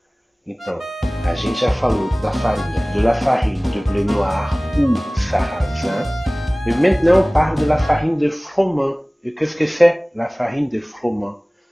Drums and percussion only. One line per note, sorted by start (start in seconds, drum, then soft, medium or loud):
1.03 kick loud
1.03 snare loud
1.03 closed hi-hat medium
1.24 kick medium
1.24 closed hi-hat medium
1.46 snare loud
1.46 closed hi-hat medium
1.57 closed hi-hat soft
1.68 kick medium
1.68 closed hi-hat medium
1.90 kick medium
1.90 snare loud
1.90 closed hi-hat medium
2.11 kick medium
2.11 closed hi-hat medium
2.22 closed hi-hat soft
2.33 snare loud
2.33 closed hi-hat medium
2.55 closed hi-hat medium
2.77 kick loud
2.77 snare loud
2.77 closed hi-hat medium
2.98 kick medium
2.98 closed hi-hat medium
3.21 snare loud
3.21 closed hi-hat medium
3.31 closed hi-hat soft
3.42 kick medium
3.42 closed hi-hat medium
3.54 snare soft
3.65 kick medium
3.65 snare loud
3.65 closed hi-hat medium
3.86 kick medium
3.86 closed hi-hat medium
3.97 closed hi-hat soft
4.08 snare loud
4.08 closed hi-hat medium
4.30 closed hi-hat medium
4.52 kick loud
4.52 snare loud
4.52 closed hi-hat medium
4.73 kick medium
4.73 closed hi-hat medium
4.95 snare loud
4.95 closed hi-hat medium
5.17 kick medium
5.17 closed hi-hat medium
5.29 snare soft
5.39 kick medium
5.39 snare loud
5.39 closed hi-hat medium
5.60 kick medium
5.60 closed hi-hat medium
5.82 snare loud
5.82 closed hi-hat medium
6.04 closed hi-hat medium
6.26 kick loud
6.26 snare loud
6.26 closed hi-hat medium
6.47 kick medium
6.47 closed hi-hat medium
6.70 snare loud
6.70 closed hi-hat medium
6.81 closed hi-hat soft
6.92 kick medium
6.92 closed hi-hat medium
7.04 snare soft
7.14 kick medium
7.14 snare loud
7.14 closed hi-hat medium
7.35 kick medium
7.35 closed hi-hat medium
7.56 snare loud
7.56 closed hi-hat medium
7.79 kick medium
7.79 crash medium